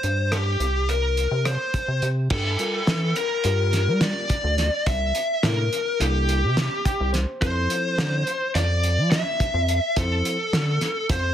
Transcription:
Already playing: C5
0.03 G2, closed hi-hat
0.32 G4, cross-stick, closed hi-hat
0.60 C2, closed hi-hat
0.89 A#4, closed hi-hat
1.17 closed hi-hat
1.31 C3
1.45 C5, cross-stick, closed hi-hat
1.74 kick, closed hi-hat
1.88 C3
2.02 C3, closed hi-hat
2.30 G2 A4, kick, crash
2.59 G3 F4 A4 A#4, closed hi-hat
2.87 E3, snare, closed hi-hat
3.16 A#4, closed hi-hat
3.44 G2 G3 F4 G4 A#4, closed hi-hat
3.73 snare, closed hi-hat
3.87 G3
4.01 D5, snare, closed hi-hat
4.29 kick, closed hi-hat
4.44 D2
4.58 snare, closed hi-hat
4.86 C2 E5, kick, closed hi-hat
5.15 closed hi-hat
5.43 A2 C3 A#3 D4 E4 A4 A#4, snare, closed hi-hat
5.73 closed hi-hat
6.00 C2 C3 A#3 D4 E4 G4 A4, closed hi-hat
6.29 closed hi-hat
6.44 C3
6.57 snare, closed hi-hat
6.85 G5, kick, closed hi-hat
7.01 C2
7.13 C5, snare, closed hi-hat
7.41 F2 F3 C4 E4 A4 C5, kick, closed hi-hat
7.70 closed hi-hat
7.98 D3, snare, closed hi-hat
8.27 closed hi-hat
8.55 F2 D5, snare, closed hi-hat
8.83 closed hi-hat
8.98 F3
9.11 E5, snare, closed hi-hat
9.40 kick, closed hi-hat
9.54 F2
9.68 closed hi-hat
9.96 F2 F3 C4 E4 A4 C5, kick, closed hi-hat
10.25 closed hi-hat
10.53 D3, snare, closed hi-hat
10.81 snare, closed hi-hat
11.09 F2 C5, kick, closed hi-hat

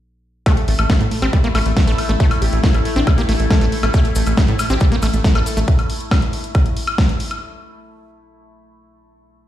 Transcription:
0.46 A3 E4 G4, kick, closed hi-hat, high woodblock
0.57 A3, closed hi-hat
0.68 A1 A3, open hi-hat
0.79 A1 A3, closed hi-hat, high woodblock
0.90 A3, kick, snare, closed hi-hat
1.00 A2 A3, closed hi-hat
1.11 A3, open hi-hat
1.22 A1 C4 G4, closed hi-hat, high woodblock
1.33 G3 A3, kick, closed hi-hat
1.44 A3 A#3, closed hi-hat
1.55 A1 A3, open hi-hat, high woodblock
1.66 A1 A3, closed hi-hat
1.77 A3, kick, snare, closed hi-hat
1.87 A1 A3 A4, closed hi-hat
1.98 A3, open hi-hat, high woodblock
2.09 A1 A3, closed hi-hat
2.20 A3, kick, closed hi-hat
2.31 A3, closed hi-hat, high woodblock
2.42 A1 G4, open hi-hat
2.53 A1 A3, closed hi-hat
2.63 A3 E4, kick, snare, closed hi-hat
2.74 A1 A3, closed hi-hat, high woodblock
2.85 A3, open hi-hat
2.96 A1 C4 D4, closed hi-hat
3.07 G3 A3, kick, closed hi-hat, high woodblock
3.18 A#3 G4, closed hi-hat
3.29 A1 A3, open hi-hat
3.40 A1 A3, closed hi-hat
3.50 A3 A4, kick, snare, closed hi-hat, high woodblock
3.61 A1 A3, closed hi-hat
3.72 A3, open hi-hat
3.83 A1 A3, closed hi-hat, high woodblock
3.94 A3 G4, kick, closed hi-hat, cabasa
4.05 A3, closed hi-hat
4.15 A1 A3, open hi-hat, cabasa
4.26 A1 A3, closed hi-hat, cabasa, high woodblock
4.37 A3, kick, snare, closed hi-hat, cabasa
4.48 A2 A3, closed hi-hat
4.59 A3, open hi-hat, cabasa, high woodblock
4.70 A1 C4 G4, closed hi-hat, cabasa
4.80 G3 A3, kick, closed hi-hat, cabasa
4.92 A3 A#3, closed hi-hat
5.02 A1 A3, open hi-hat, cabasa, high woodblock
5.13 A1 A3, closed hi-hat, cabasa
5.24 A3, kick, snare, closed hi-hat, cabasa
5.35 A1 A3 A4, closed hi-hat, high woodblock
5.46 A3, open hi-hat, cabasa
5.57 A1 A3, closed hi-hat, cabasa
5.68 kick, closed hi-hat
5.79 closed hi-hat, high woodblock
5.90 open hi-hat
6.00 closed hi-hat
6.11 kick, snare, closed hi-hat, high woodblock
6.22 closed hi-hat
6.33 open hi-hat
6.44 closed hi-hat
6.55 kick, closed hi-hat, high woodblock
6.66 closed hi-hat
6.77 open hi-hat
6.87 closed hi-hat, high woodblock
6.98 kick, snare, closed hi-hat
7.09 closed hi-hat
7.20 open hi-hat
7.31 closed hi-hat, high woodblock

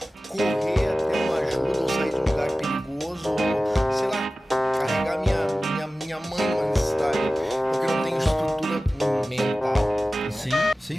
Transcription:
0.01 closed hi-hat
0.24 closed hi-hat
0.38 G#2 G#3 C4 D#4 G#4, closed hi-hat
0.61 closed hi-hat
0.76 D#2, kick, cross-stick, closed hi-hat
0.99 closed hi-hat
1.13 G#3 C4 D#4 G#4, open hi-hat
1.36 muted clean electric guitar stroke, closed hi-hat
1.51 C2, closed hi-hat
1.74 closed hi-hat
1.88 G3 C4 D#4 G4, closed hi-hat
2.11 C2, closed hi-hat
2.26 D#2, kick, cross-stick, closed hi-hat
2.49 closed hi-hat
2.63 G3 C4 D#4 G4, closed hi-hat
3.01 closed hi-hat
3.24 G#2, closed hi-hat
3.37 G#2 G#3 C4 D#4 G#4, closed hi-hat
3.76 C3, kick, cross-stick, closed hi-hat
3.99 closed hi-hat
4.13 G#3 C4 D#4 G#4, closed hi-hat
4.36 muted clean electric guitar stroke
4.50 C3, closed hi-hat
4.74 closed hi-hat
4.87 D#3 G3 C4 D#4 G4, closed hi-hat
5.26 G2, kick, cross-stick, closed hi-hat
5.49 closed hi-hat
5.62 G3 C4 D#4 G4, closed hi-hat
6.01 closed hi-hat
6.24 closed hi-hat
6.38 G#2 G#3 C4 D#4 G#4, closed hi-hat
6.76 D#2, kick, cross-stick, closed hi-hat
6.99 closed hi-hat
7.13 G#3 C4 D#4 G#4, closed hi-hat
7.36 muted clean electric guitar stroke, closed hi-hat
7.51 C3, closed hi-hat
7.74 closed hi-hat
7.87 G3 C4 D#4 G4, closed hi-hat
8.11 C3
8.26 D#3, kick, cross-stick, closed hi-hat
8.48 closed hi-hat
8.63 G3 C4 D#4 G4, closed hi-hat
8.86 kick
9.00 G#2, closed hi-hat
9.23 closed hi-hat
9.38 G#2 G#3 C4 D#4 G#4, cross-stick, closed hi-hat
9.61 C3
9.75 G#2, kick, cross-stick, closed hi-hat
9.98 closed hi-hat
10.12 G#3 C4 D#4 G#4, closed hi-hat
10.35 muted clean electric guitar stroke
10.50 D#5, crash

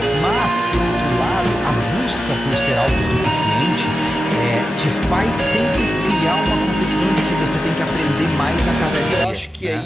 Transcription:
Already playing: A#1
0.01 A#2 F3 A#3 D4 F4 G#4, ride
0.37 F3 A#3 D4 F4, ride
0.56 A#3 D4 F4
0.73 A#1 A#2 F3 A#3 D4, kick, ride
0.78 F4
0.92 A#3 D4 F4
1.09 A#3, ride
1.27 A#3 D4 F4
1.44 D4, snare, ride
1.63 A#3 D4 F4
1.80 F3 A#3 D4 F4, ride
1.98 A#3 D4 F4
2.15 A#2 F3 A#3 D4 F4, ride
2.52 F3 A#3 D4 F4 C#5, ride
2.70 A#3 D4 F4
2.87 D#1 D#2 A#2 D#3 G3 A#3 D#4 F#4, kick, ride
3.24 D#3 G3 A#3 D#4, ride
3.41 D#3 G3 A#3 D#4
3.59 D#2 A#2 D#3 G3 A#3, ride
3.63 D#4
3.79 D#3 G3 A#3 D#4
3.95 G3, ride
4.13 D#3 G3 A#3 D#4
4.31 A#3, snare, ride
4.50 D#3 G3 A#3 D#4
4.67 D#3 G3 A#3 D#4, ride
4.85 D#3 G3 A#3 D#4
5.02 D#1 D#2 A#2 D#3 G3 A#3 D#4, kick, ride
5.38 G1 D#3 G3 A#3 D#4 C#5, ride
5.55 D#3 G3 A#3 D#4
5.74 G#1 G#2 D#3 G#3 C4, kick, ride
5.78 D#4 F#4
6.10 D#3 G#3 C4 D#4, ride
6.29 G#3 C4 D#4
6.46 G#1 G#2 D#3 G#3 C4 D#4, kick, ride
6.64 G#3 C4 D#4
6.81 G#3, ride
6.99 G#3 C4 D#4
7.17 C4, snare, ride
7.35 G#3 C4 D#4
7.52 D#3 G#3 C4 D#4, ride
7.69 G#3 C4 D#4
7.87 G#1 G#2 D#3 G#3 C4 D#4, ride
8.06 G1
8.22 F1 D#3 G#3 C4 D#4, ride
8.40 D#1 G#3 C4 D#4
8.58 D#1 D#2 A#2 D#3 G3 A#3 D#4, kick, ride
8.94 D#3 G3 A#3 D#4 A#4, ride
9.12 D#3 G3 A#3 D#4 C#5

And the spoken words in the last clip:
Mas, por outro lado, a busca por ser autossuficiente é, te faz sempre criar uma concepção de que você tem que aprender mais a cada e dia. E eu acho que é né?